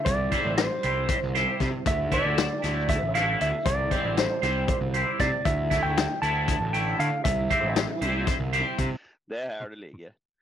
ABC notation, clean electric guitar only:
X:1
M:7/8
L:1/8
Q:1/4=117
K:Cmix
V:1 name="Clean electric guitar"
z [CEGc] z [CEGc] z [CEGc] z | z [A,,D,A,E] z [A,,D,A,E] z [A,,D,A,E] z | z [CEGc] z [CEGc] z [CEGc] z | z [A,,D,A,E] z [A,,D,A,E] z [A,,D,A,E] z |
z [CEGc] z [CEGc] z [CEGc] z |]